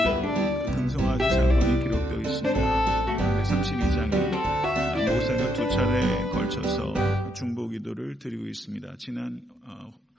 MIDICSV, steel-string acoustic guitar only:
0, 0, Header, 1, 2, 480
1, 0, Start_track
1, 0, Key_signature, 1, "major"
1, 0, Tempo, 314136
1, 1028, Time_signature, 4, 2, 24, 8
1, 14612, End_track
2, 0, Start_track
2, 0, Title_t, "Steel-string acoustic guitar"
2, 0, Program_c, 0, 25
2, 64, Note_on_c, 0, 55, 55
2, 71, Note_on_c, 0, 59, 64
2, 76, Note_on_c, 0, 64, 56
2, 80, Note_on_c, 0, 67, 67
2, 379, Note_off_c, 0, 55, 0
2, 383, Note_off_c, 0, 59, 0
2, 385, Note_off_c, 0, 64, 0
2, 387, Note_off_c, 0, 67, 0
2, 542, Note_on_c, 0, 55, 73
2, 545, Note_on_c, 0, 59, 76
2, 551, Note_on_c, 0, 64, 84
2, 555, Note_on_c, 0, 67, 74
2, 716, Note_off_c, 0, 55, 0
2, 717, Note_off_c, 0, 59, 0
2, 720, Note_off_c, 0, 64, 0
2, 722, Note_off_c, 0, 67, 0
2, 1018, Note_on_c, 0, 48, 62
2, 1026, Note_on_c, 0, 55, 57
2, 1029, Note_on_c, 0, 59, 59
2, 1031, Note_on_c, 0, 64, 56
2, 1031, Note_on_c, 0, 67, 58
2, 1335, Note_off_c, 0, 48, 0
2, 1339, Note_off_c, 0, 55, 0
2, 1341, Note_off_c, 0, 59, 0
2, 1342, Note_off_c, 0, 64, 0
2, 1342, Note_off_c, 0, 67, 0
2, 1500, Note_on_c, 0, 48, 71
2, 1504, Note_on_c, 0, 55, 68
2, 1507, Note_on_c, 0, 64, 83
2, 1508, Note_on_c, 0, 59, 73
2, 1510, Note_on_c, 0, 67, 77
2, 1674, Note_off_c, 0, 48, 0
2, 1676, Note_off_c, 0, 55, 0
2, 1678, Note_off_c, 0, 59, 0
2, 1678, Note_off_c, 0, 64, 0
2, 1679, Note_off_c, 0, 67, 0
2, 1971, Note_on_c, 0, 48, 62
2, 1978, Note_on_c, 0, 59, 58
2, 1978, Note_on_c, 0, 64, 71
2, 1980, Note_on_c, 0, 55, 59
2, 1984, Note_on_c, 0, 67, 64
2, 2291, Note_off_c, 0, 48, 0
2, 2295, Note_off_c, 0, 59, 0
2, 2295, Note_off_c, 0, 64, 0
2, 2296, Note_off_c, 0, 55, 0
2, 2298, Note_off_c, 0, 67, 0
2, 2453, Note_on_c, 0, 48, 73
2, 2460, Note_on_c, 0, 55, 74
2, 2461, Note_on_c, 0, 64, 82
2, 2462, Note_on_c, 0, 59, 80
2, 2465, Note_on_c, 0, 67, 73
2, 2630, Note_off_c, 0, 48, 0
2, 2634, Note_off_c, 0, 55, 0
2, 2634, Note_off_c, 0, 64, 0
2, 2635, Note_off_c, 0, 59, 0
2, 2636, Note_off_c, 0, 67, 0
2, 2935, Note_on_c, 0, 50, 55
2, 2938, Note_on_c, 0, 57, 50
2, 2942, Note_on_c, 0, 60, 59
2, 2943, Note_on_c, 0, 66, 59
2, 2945, Note_on_c, 0, 69, 67
2, 3253, Note_off_c, 0, 50, 0
2, 3254, Note_off_c, 0, 57, 0
2, 3256, Note_off_c, 0, 60, 0
2, 3257, Note_off_c, 0, 66, 0
2, 3258, Note_off_c, 0, 69, 0
2, 3423, Note_on_c, 0, 50, 80
2, 3425, Note_on_c, 0, 57, 77
2, 3431, Note_on_c, 0, 60, 78
2, 3433, Note_on_c, 0, 66, 72
2, 3436, Note_on_c, 0, 69, 92
2, 3595, Note_off_c, 0, 50, 0
2, 3596, Note_off_c, 0, 57, 0
2, 3599, Note_off_c, 0, 60, 0
2, 3600, Note_off_c, 0, 66, 0
2, 3601, Note_off_c, 0, 69, 0
2, 3895, Note_on_c, 0, 50, 59
2, 3898, Note_on_c, 0, 57, 59
2, 3898, Note_on_c, 0, 60, 54
2, 3906, Note_on_c, 0, 66, 62
2, 3912, Note_on_c, 0, 69, 57
2, 4212, Note_off_c, 0, 50, 0
2, 4214, Note_off_c, 0, 57, 0
2, 4214, Note_off_c, 0, 60, 0
2, 4218, Note_off_c, 0, 66, 0
2, 4221, Note_off_c, 0, 69, 0
2, 4376, Note_on_c, 0, 50, 73
2, 4380, Note_on_c, 0, 57, 75
2, 4380, Note_on_c, 0, 60, 79
2, 4383, Note_on_c, 0, 66, 82
2, 4384, Note_on_c, 0, 69, 84
2, 4551, Note_off_c, 0, 50, 0
2, 4553, Note_off_c, 0, 57, 0
2, 4553, Note_off_c, 0, 60, 0
2, 4554, Note_off_c, 0, 66, 0
2, 4555, Note_off_c, 0, 69, 0
2, 4863, Note_on_c, 0, 54, 63
2, 4864, Note_on_c, 0, 50, 55
2, 4864, Note_on_c, 0, 59, 60
2, 4871, Note_on_c, 0, 62, 61
2, 4875, Note_on_c, 0, 67, 67
2, 5176, Note_off_c, 0, 54, 0
2, 5177, Note_off_c, 0, 50, 0
2, 5177, Note_off_c, 0, 59, 0
2, 5180, Note_off_c, 0, 62, 0
2, 5182, Note_off_c, 0, 67, 0
2, 5334, Note_on_c, 0, 54, 79
2, 5335, Note_on_c, 0, 50, 70
2, 5344, Note_on_c, 0, 59, 70
2, 5344, Note_on_c, 0, 62, 72
2, 5350, Note_on_c, 0, 67, 75
2, 5510, Note_off_c, 0, 50, 0
2, 5510, Note_off_c, 0, 54, 0
2, 5515, Note_off_c, 0, 59, 0
2, 5515, Note_off_c, 0, 62, 0
2, 5518, Note_off_c, 0, 67, 0
2, 5814, Note_on_c, 0, 50, 60
2, 5822, Note_on_c, 0, 54, 53
2, 5825, Note_on_c, 0, 62, 62
2, 5826, Note_on_c, 0, 59, 61
2, 5828, Note_on_c, 0, 67, 63
2, 6132, Note_off_c, 0, 50, 0
2, 6136, Note_off_c, 0, 54, 0
2, 6137, Note_off_c, 0, 59, 0
2, 6137, Note_off_c, 0, 62, 0
2, 6139, Note_off_c, 0, 67, 0
2, 6294, Note_on_c, 0, 50, 79
2, 6297, Note_on_c, 0, 54, 74
2, 6302, Note_on_c, 0, 59, 81
2, 6305, Note_on_c, 0, 62, 76
2, 6310, Note_on_c, 0, 67, 87
2, 6470, Note_off_c, 0, 50, 0
2, 6471, Note_off_c, 0, 54, 0
2, 6474, Note_off_c, 0, 59, 0
2, 6475, Note_off_c, 0, 62, 0
2, 6478, Note_off_c, 0, 67, 0
2, 6785, Note_on_c, 0, 50, 58
2, 6793, Note_on_c, 0, 57, 59
2, 6794, Note_on_c, 0, 60, 58
2, 6797, Note_on_c, 0, 66, 60
2, 6799, Note_on_c, 0, 69, 55
2, 7097, Note_off_c, 0, 50, 0
2, 7101, Note_off_c, 0, 57, 0
2, 7102, Note_off_c, 0, 60, 0
2, 7103, Note_off_c, 0, 66, 0
2, 7104, Note_off_c, 0, 69, 0
2, 7264, Note_on_c, 0, 50, 75
2, 7267, Note_on_c, 0, 57, 75
2, 7272, Note_on_c, 0, 60, 74
2, 7273, Note_on_c, 0, 66, 86
2, 7275, Note_on_c, 0, 69, 75
2, 7435, Note_off_c, 0, 50, 0
2, 7436, Note_off_c, 0, 57, 0
2, 7439, Note_off_c, 0, 60, 0
2, 7439, Note_off_c, 0, 66, 0
2, 7440, Note_off_c, 0, 69, 0
2, 7746, Note_on_c, 0, 50, 62
2, 7750, Note_on_c, 0, 57, 65
2, 7754, Note_on_c, 0, 60, 58
2, 7756, Note_on_c, 0, 69, 53
2, 7759, Note_on_c, 0, 66, 65
2, 8058, Note_off_c, 0, 50, 0
2, 8060, Note_off_c, 0, 57, 0
2, 8062, Note_off_c, 0, 60, 0
2, 8062, Note_off_c, 0, 69, 0
2, 8064, Note_off_c, 0, 66, 0
2, 8224, Note_on_c, 0, 50, 79
2, 8228, Note_on_c, 0, 57, 79
2, 8232, Note_on_c, 0, 60, 84
2, 8232, Note_on_c, 0, 69, 76
2, 8234, Note_on_c, 0, 66, 87
2, 8395, Note_off_c, 0, 50, 0
2, 8397, Note_off_c, 0, 57, 0
2, 8399, Note_off_c, 0, 60, 0
2, 8399, Note_off_c, 0, 69, 0
2, 8400, Note_off_c, 0, 66, 0
2, 8706, Note_on_c, 0, 50, 64
2, 8709, Note_on_c, 0, 54, 64
2, 8714, Note_on_c, 0, 59, 58
2, 8716, Note_on_c, 0, 62, 63
2, 8723, Note_on_c, 0, 67, 65
2, 9018, Note_off_c, 0, 50, 0
2, 9020, Note_off_c, 0, 54, 0
2, 9022, Note_off_c, 0, 59, 0
2, 9023, Note_off_c, 0, 62, 0
2, 9026, Note_off_c, 0, 67, 0
2, 9191, Note_on_c, 0, 50, 77
2, 9193, Note_on_c, 0, 54, 72
2, 9196, Note_on_c, 0, 59, 79
2, 9199, Note_on_c, 0, 62, 74
2, 9205, Note_on_c, 0, 67, 77
2, 9358, Note_off_c, 0, 50, 0
2, 9360, Note_off_c, 0, 54, 0
2, 9361, Note_off_c, 0, 59, 0
2, 9362, Note_off_c, 0, 62, 0
2, 9366, Note_off_c, 0, 67, 0
2, 9664, Note_on_c, 0, 50, 52
2, 9670, Note_on_c, 0, 54, 59
2, 9677, Note_on_c, 0, 59, 53
2, 9679, Note_on_c, 0, 62, 63
2, 9680, Note_on_c, 0, 67, 56
2, 9977, Note_off_c, 0, 50, 0
2, 9980, Note_off_c, 0, 54, 0
2, 9984, Note_off_c, 0, 59, 0
2, 9985, Note_off_c, 0, 62, 0
2, 9985, Note_off_c, 0, 67, 0
2, 10134, Note_on_c, 0, 50, 76
2, 10134, Note_on_c, 0, 54, 74
2, 10137, Note_on_c, 0, 59, 70
2, 10141, Note_on_c, 0, 62, 73
2, 10145, Note_on_c, 0, 67, 81
2, 10310, Note_off_c, 0, 50, 0
2, 10310, Note_off_c, 0, 54, 0
2, 10312, Note_off_c, 0, 59, 0
2, 10314, Note_off_c, 0, 62, 0
2, 10316, Note_off_c, 0, 67, 0
2, 10620, Note_on_c, 0, 43, 68
2, 10625, Note_on_c, 0, 50, 68
2, 10632, Note_on_c, 0, 54, 77
2, 10635, Note_on_c, 0, 59, 68
2, 10639, Note_on_c, 0, 62, 70
2, 10641, Note_on_c, 0, 67, 82
2, 10861, Note_off_c, 0, 43, 0
2, 10864, Note_off_c, 0, 50, 0
2, 10867, Note_off_c, 0, 54, 0
2, 10869, Note_off_c, 0, 59, 0
2, 10871, Note_off_c, 0, 62, 0
2, 10872, Note_off_c, 0, 67, 0
2, 14612, End_track
0, 0, End_of_file